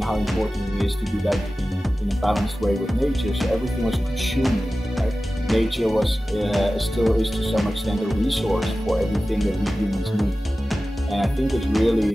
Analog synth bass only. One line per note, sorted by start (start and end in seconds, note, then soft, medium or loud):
0.02 0.11 F#1 medium
0.15 0.24 F#1 medium
0.28 0.38 F#2 loud
0.54 0.64 F#1 medium
0.67 0.77 F#1 medium
0.80 0.90 F#1 loud
1.06 1.16 F#1 medium
1.19 1.29 F#1 medium
1.32 1.42 F#1 loud
1.58 1.68 F#1 medium
1.71 1.81 F#2 medium
1.85 1.94 B1 loud
2.10 2.20 B1 medium
2.23 2.33 B1 medium
2.37 2.46 F#1 loud
2.62 2.72 B1 medium
2.76 2.85 B1 medium
2.89 2.98 B1 loud
3.15 3.24 B1 medium
3.28 3.37 B1 medium
3.41 3.51 B1 loud
3.67 3.76 B1 medium
3.80 3.90 F#1 medium
3.93 4.03 B1 loud
4.19 4.29 B1 medium
4.32 4.42 B1 medium
4.45 4.55 F#1 loud
4.71 4.81 B1 medium
4.84 4.94 B1 medium
4.97 5.07 B1 loud
5.24 5.33 F#1 medium
5.37 5.46 A1 medium
5.50 5.59 B1 loud
5.76 5.85 B1 medium
5.89 5.98 F#1 medium
6.02 6.11 A1 loud
6.28 6.37 A1 medium
6.41 6.50 A1 medium
6.54 6.64 A2 loud
6.80 6.90 A1 loud
6.93 7.03 A1 medium
7.06 7.16 A1 loud
7.32 7.42 A1 medium
7.45 7.55 A1 medium
7.58 7.68 A1 loud
7.84 7.94 A1 medium
7.97 8.07 A2 medium
8.11 8.20 A1 loud
8.36 8.46 A1 medium
8.49 8.59 A1 medium
8.63 8.72 A2 loud
8.89 8.98 A1 medium
9.02 9.11 A1 medium
9.15 9.24 A1 loud
9.41 9.50 A1 loud
9.54 9.64 A1 medium
9.67 9.77 A1 loud
9.93 10.03 A1 medium
10.06 10.16 A2 medium
10.19 10.29 C#2 loud
10.45 10.55 C#2 medium
10.58 10.68 C#2 medium
10.71 10.81 G#1 loud
10.98 11.07 C#2 medium
11.11 11.20 C#2 medium
11.24 11.33 C#2 loud
11.50 11.59 C#2 medium
11.63 11.72 C#2 medium
11.76 11.85 C#2 loud
12.02 12.11 C#2 medium